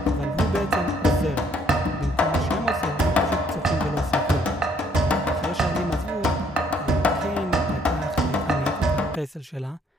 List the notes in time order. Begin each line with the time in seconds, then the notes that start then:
0.06 djembe slap, djembe tone, djembe bass, shekere
0.23 cowbell, djembe slap
0.39 bombo rim, bombo low, djembe slap, low conga, shekere
0.41 djembe slap
0.55 djembe slap, high conga, djembe tone, shekere
0.72 bombo rim, cowbell, djembe slap, shekere
0.88 djembe tone, shekere
1.04 bombo low, cowbell, djembe tone, low conga, djembe bass, shekere
1.21 high conga, djembe tone
1.37 djembe slap, high conga, shekere
1.54 djembe slap
1.69 bombo rim, bombo low, cowbell, djembe slap, low conga, shekere
1.85 bombo rim, high conga, djembe tone
2.02 djembe slap, djembe bass, shekere
2.19 cowbell, djembe slap, shekere
2.34 bombo rim, bombo low, djembe slap, low conga, shekere
2.51 djembe slap, high conga, djembe tone, shekere
2.67 bombo rim, cowbell
2.83 djembe slap, shekere
2.99 bombo low, cowbell, djembe slap, djembe bass, low conga, shekere
3.16 djembe slap, high conga, djembe tone
3.32 cowbell, djembe slap, high conga, shekere
3.49 djembe slap
3.65 bombo rim, bombo low, cowbell, low conga, shekere
3.81 bombo rim, djembe slap, high conga, djembe tone
3.97 djembe slap, djembe bass, shekere
4.13 cowbell, djembe slap, shekere
4.29 bombo rim, bombo low, djembe slap, low conga, shekere
4.46 djembe slap, djembe tone, high conga, shekere
4.62 bombo rim, cowbell, shekere
4.79 djembe slap, shekere
4.95 bombo low, cowbell, djembe slap, high conga, low conga, djembe bass, shekere
5.11 djembe slap, high conga
5.27 bombo rim, cowbell, djembe slap, high conga
5.43 bombo rim, djembe slap, high conga, shekere
5.59 bombo rim, bombo low, cowbell, low conga, shekere
5.75 bombo rim, djembe slap, high conga, djembe tone, shekere
5.92 djembe slap, djembe bass, shekere
6.08 cowbell, djembe slap
6.24 bombo low, djembe slap, low conga, shekere
6.40 bombo rim, djembe slap, high conga, djembe tone
6.56 bombo rim, cowbell, djembe slap
6.73 djembe slap
6.88 bombo low, cowbell, djembe tone, low conga, djembe bass, shekere
7.05 djembe slap, high conga, djembe tone
7.21 cowbell, high conga, shekere
7.36 djembe slap
7.53 bombo rim, bombo low, cowbell, djembe slap, low conga, shekere
7.69 bombo rim, high conga, djembe tone
7.85 djembe slap, djembe bass, shekere
8.02 cowbell, djembe slap, shekere
8.18 bombo low, djembe slap, low conga, shekere
8.34 djembe slap, high conga, djembe tone, shekere
8.50 bombo rim, cowbell, djembe tone, shekere
8.66 djembe slap, shekere
8.82 bombo low, cowbell, low conga, djembe bass, shekere
8.98 djembe slap, high conga, djembe tone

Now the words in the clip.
אבל הוא בעצם עוזר. במקום מה שהם עושים, הם פשוט צופים ולא עושים כלום. אה, אחרי שהאלים עזבו, אה, קיין לקח את עמית, את הפסל שלה,